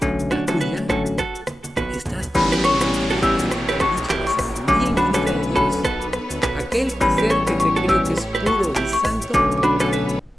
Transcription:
0.01 B1 D3 F#3 A3 C#4, kick, low conga, shaker
0.19 high conga, shaker
0.31 D4 F#4, cross-stick, shaker
0.48 D3 F#3 A3 C#4 F#4 A4, cross-stick, shaker
0.61 F#4 B4, shaker
0.77 shaker
0.89 A1 D3 F#3 A3 C#4 F#4 A4, kick, cross-stick, high conga, low conga, shaker
1.06 shaker
1.18 F#4 A4, kick, cross-stick, shaker
1.35 shaker
1.47 cross-stick, high conga, shaker
1.64 high conga, shaker
1.76 B1 F#4 B4, kick, high tom, high conga, low conga, shaker
1.94 shaker
2.06 B1, mid tom, high conga, low conga, shaker
2.23 floor tom, shaker
2.35 A1 E3 G3 A3 B3 C#4 E4 G4 C#5 B5, kick, downlifter, shaker
2.52 G4 B4, shaker
2.64 A4 C#5 C#6, cross-stick, shaker
2.81 E3 G3 B3 C#4, cross-stick, shaker
2.94 shaker
3.10 F#4 A4, shaker
3.22 E3 G3 B3 C#4 E4 G4 E6, kick, shaker
3.39 B1, shaker
3.51 A1, cross-stick, shaker
3.68 G4 B4, shaker
3.80 F#4 A4 C#6, kick, cross-stick, shaker
3.97 B1, shaker
4.09 A1 E4 G4, clap, shaker
4.27 C#6, shaker
4.39 A1, kick, cross-stick, open hi-hat, shaker
4.56 shaker
4.68 B1 D3 F#3 A3 B3 C#4 A4 B4 C#5 D6, kick, shaker
4.86 shaker
4.97 D4 F#4 B5, cross-stick, shaker
5.14 D3 F#3 A3 C#4 F#4 A4, cross-stick, shaker
5.27 F#4 B4, shaker
5.43 shaker
5.55 D3 F#3 A3 C#4 F#4 A4 B5, kick, shaker
5.72 D2, shaker
5.84 B1 F#4 A4, kick, cross-stick, shaker
6.01 shaker
6.13 cross-stick, shaker
6.30 D2, shaker
6.43 B1 F#4 B4, kick, clap, shaker
6.60 shaker
6.72 B1, cross-stick, open hi-hat, shaker
6.89 shaker
7.00 A1 E3 G3 A3 B3 C#4 E4 G4 B5, kick, shaker
7.18 G4 B4, shaker
7.30 A4 C#5 C#6, cross-stick, shaker
7.47 E3 G3 B3 C#4, cross-stick, shaker
7.60 C#6, shaker
7.76 F#4 A4, shaker
7.88 E3 G3 B3 C#4 E4 G4 E6, kick, shaker
8.05 B1, shaker
8.17 A1, cross-stick, shaker
8.35 G4 B4, shaker
8.46 F#4 A4 C#6, kick, cross-stick, shaker
8.63 B1, shaker
8.75 A1 E4 G4, clap, shaker
8.93 C#6, shaker
9.05 A1, kick, cross-stick, open hi-hat, shaker
9.22 shaker
9.34 B1 D3 F#3 A3 B3 C#4 A4 B4 D6, kick, shaker
9.52 shaker
9.58 D6
9.63 D4 F#4 B5, cross-stick, shaker
9.80 D3 F#3 A3 C#4 F#4 A4, cross-stick, shaker
9.93 F#4 B4, shaker
10.09 shaker

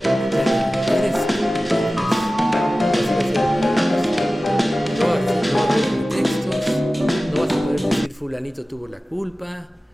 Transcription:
0.04 C2 C3 E4 G4 A#4 C5 E5, kick, ride
0.31 D2 E4 G4 A#4 C5 E5, ride
0.46 C2 E5 G5, snare, ride
0.74 C5 E5, kick, ride
0.81 snare
0.86 F1 F4 G4 G#4 C5 D#5, kick, ride
1.13 G1 F4 G4 G#4 C5 F5, ride
1.29 G#1, snare, ride
1.41 F4 G4 G#4 C5 F5
1.55 kick, ride
1.64 snare
1.70 A1 A2 E4 G4 A4 C#5 E5, kick, ride
1.97 B1 B5 D#6, ride
2.11 C#2 A5 C#6, snare, ride
2.38 D#2 F#5 A5, kick, ride
2.52 D2 D3 F4 G#4 C5 D5 F5, kick, ride
2.80 A#1 F4 G#4 C5 D5 F5, ride
2.94 C2, snare, ride
3.08 F4 G#4 C5 D5 F5
3.20 kick, ride
3.34 D2 F4 G#4 C5 D5 G5, kick, ride
3.61 D#2 F4 G#4 C5 D5 G#5, ride
3.77 F2, snare, ride
3.90 F4 G#4 C5 D5 F5
4.04 G#2, kick, ride
4.12 snare
4.17 G1 G2 G4 G#4 B4 D5 F5, kick, ride
4.43 C2 G4 G#4 B4 D5 G5, ride
4.59 D2, snare, ride
4.71 G4 G#4 B4 D5 F5
4.86 kick, ride
4.94 snare
5.00 B1 G4 G#4 B4 D5 F5, kick, ride
5.27 G4 G#4 B4 D5 F5, ride
5.42 C2, snare
5.54 G4 G#4 B4 D5 G#5, snare
5.70 C#2, snare
5.76 snare
5.81 C2 C3 C4 D#4 G4 C5, kick, closed hi-hat
6.11 B1, closed hi-hat
6.15 C4 D#4 G4 B4
6.25 C2 G4 B4, snare, closed hi-hat
6.51 C5 D#5, kick, closed hi-hat
6.61 snare
6.66 D2 D3 C4 E4 F#4 B4, kick, closed hi-hat
6.94 closed hi-hat
7.00 C4 E4 F#4 D5
7.08 E2, snare, closed hi-hat
7.34 G#1 C4 E4 F#4 D5, kick, closed hi-hat
7.49 G1 G2 B3 D4 G4 B4, kick, closed hi-hat
7.76 B1, closed hi-hat
7.83 B3 D4 G4 D5
7.91 C2, snare, closed hi-hat

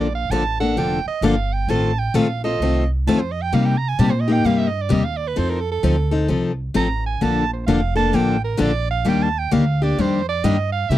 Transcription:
Already playing: A#1 D5
0.15 F5
0.30 A1 D3 F3 A#3 D4 A4 A5
0.60 A#3 D4 A4 F#5
0.76 F1 D3 F3 A#3 D4 A4 G5
1.06 D#5, muted upright bass stroke
1.21 G1 D3 F3 A#3 D4 A4 F5
1.53 G5
1.67 A1 D#3 A3 C4 F4 A4 A5
1.99 G5
2.14 A#1 D#3 A3 C4 F4 A4 F5
2.44 C4 F4 A4 D#5
2.60 C2 D#3 A3 C4 F4 A4
3.07 F2 D#3 A3 C4 F4 A4 A5
3.19 C5
3.31 D#5
3.42 G5
3.53 C3 G3 A#3 D#4 G4 F5
3.65 G5
3.78 A#5
3.88 G#5
3.99 A#2 C3 G3 A#3 D#4 G4 A5
4.10 C5
4.20 D#5
4.28 A#3 D#4 G4
4.32 G5
4.45 G2 C3 G3 A#3 D#4 G4 F5
4.58 E5
4.67 D#5
4.81 D5
4.89 D#2 C3 G3 A#3 D#4 G4 D#5
5.04 F5
5.17 D5
5.28 B4
5.36 F2 F3 C4 D#4 A4 C5
5.50 A#4
5.60 A4
5.71 A4
5.83 D2 F3 C4 D#4 A4
6.11 C4 D#4 A4
6.28 C2 F3 C4 D#4 A4
6.74 A1 F3 C4 D#4 A4 A#5
7.06 G#5
7.21 A#1 D3 F3 A#3 D4 A4 A5
7.53 C5
7.66 F1 D3 F3 A#3 D4 A4 F5
7.96 A#3 D4 A4 A5
8.13 A1 D3 F3 A#3 D4 A4 G5
8.44 A#4
8.57 A#1 D3 F3 A#3 D4 A4 D5
8.90 F5
9.05 D#2 D#3 G3 A#3 D4 G4 G5
9.22 A5
9.38 G5
9.51 D2 D#3 G3 A#3 D4 G4 F5
9.82 A#3 D4 G4 D5
9.98 F2 D#3 G3 A#3 D4 G4 C5
10.29 D5
10.44 G2 D#3 G3 A#3 D4 G4 D#5
10.72 F5
10.89 C3 G3 A#3 E4 G4 E5

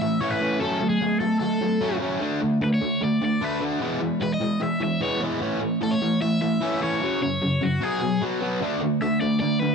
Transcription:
0.01 E3 A3 E5
0.20 E3 A3 C#4 C#5
0.30 B4
0.41 E3 A3 C#4
0.60 F#3 A3 C#4 A4
0.81 F#3 A3
0.89 G#4
1.01 F#3 A3
1.20 F#3 A3 A4
1.39 F#3 A3 A4
1.61 F#3 A3
1.81 F#3 A3 C#4
2.01 F#3 A3 C#4
2.20 D3 A3 D4
2.41 D3 A3
2.61 D3 A3 B4
2.74 C#5
2.81 D3 A3
3.01 D3 A3 D5
3.22 D3 A3 D5
3.41 D3 A3 D4 B4
3.61 D3 A3 D4
3.81 E3 G#3 B3
4.01 E3 G#3
4.21 E3 G#3 B4
4.34 D#5
4.41 E3 G#3
4.60 E3 G#3 E5
4.80 E3 G#3 E5
5.01 E3 G#3 B3 C#5
5.21 E3 G#3 B3
5.41 E3 A3 C#4
5.61 E3 A3
5.81 E3 A3 A4
5.91 C#5
6.02 E3 A3
6.21 E3 A3 E5
6.42 E3 A3 E5
6.61 E3 A3 C#4
6.81 E3 A3 C#4 C#5
7.01 F#2 C#3 F#3
7.21 F#2 C#3 C#5
7.42 F#2 C#3
7.61 F#2 C#3 F#4
7.81 B2 F#3 B3 G#4
8.01 B2 F#3
8.21 B2 F#3 B3
8.41 B2 F#3 B3
8.61 D3 A3 D4
8.81 D3 A3
9.01 D3 A3 E5
9.21 D3 A3 D5
9.40 D3 A3 D5
9.59 D3 A3 B4

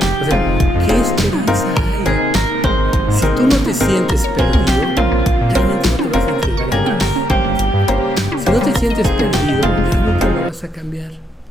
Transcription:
Already playing: C3 F3 G#3 D#4
0.02 F1 G4, snare, closed hi-hat
0.31 F1 C4 D#4 F4 G#4, closed hi-hat, mid tom
0.46 F1
0.60 F1, kick, closed hi-hat
0.75 F2
0.89 F1 C4 D#4 F4 G#4, closed hi-hat, cowbell
1.18 F1, snare, closed hi-hat
1.33 mid tom
1.47 G1 C4 D#4 F4 A#4, closed hi-hat
1.76 G#1 C3 A#3 A#4, kick, closed hi-hat
2.06 G#1 C4 D#4 G#4 A#4, closed hi-hat, cowbell
2.35 G#1 A#4, snare, closed hi-hat
2.64 G#1 C4 D#4 G#4 A#4 C5, kick, closed hi-hat, mid tom, cowbell
2.78 G#1
2.93 G#1, kick, closed hi-hat
3.08 G#2
3.22 G#1 C4 D#4 G#4 A#4, closed hi-hat
3.51 G#1, snare, closed hi-hat
3.66 mid tom
3.80 G#1 C4 D#4 G#4 A#4, closed hi-hat
4.09 A#1 C#3 C4 F4 A#4 F5, kick, closed hi-hat
4.24 C#5
4.38 A#1 C4 C#4 F4 G#4 A#4 C5, kick, closed hi-hat
4.53 A#4, mid tom
4.68 A#1 F4 G4, snare, closed hi-hat
4.82 C#4
4.97 A#1 C4 C#4 F4 A#4, closed hi-hat, mid tom
5.12 A#1 A#3
5.26 A#1, kick, closed hi-hat
5.41 A#2
5.55 A#1 C4 C#4 F4 A#4 C5, closed hi-hat, cowbell
5.84 A#1 F4, snare, closed hi-hat
5.99 C#4, mid tom
6.13 F1 C4 C#4 F4 A#4, closed hi-hat
6.28 A#3
6.43 G1 G3 G4 A#4 G6, kick, closed hi-hat
6.57 C#6
6.72 G1 A#3 C#4 G4 G#4 A#4 A#5, closed hi-hat
6.86 G5, mid tom
7.01 G1 G4 A#4, snare, closed hi-hat
7.15 C#4
7.30 G1 A#3 C#4 G4 C5, kick, closed hi-hat, mid tom
7.44 G1 G3
7.59 G1, closed hi-hat
7.73 G2
7.88 G1 A#3 C#4 G4 C5 A#5, closed hi-hat, cowbell
8.17 G1 G4, snare, closed hi-hat
8.32 C#4, mid tom
8.46 G1 A#3 C#4 G4 C5, closed hi-hat
8.61 G3
8.75 F1 C3 F3 G#3 D#4 A#4 F5, kick, closed hi-hat
8.90 D#5
9.04 F1 C4 D#4 F4 G#4 C5, kick, closed hi-hat
9.19 G#4, mid tom
9.34 F1 F4 G4, snare, closed hi-hat
9.48 D#4
9.63 F1 C4 D#4 F4 G#4, closed hi-hat, mid tom
9.77 F1 G#3
9.92 F1, kick, closed hi-hat
10.06 F2
10.21 F1 C4 D#4 F4 G#4 C5, closed hi-hat, cowbell

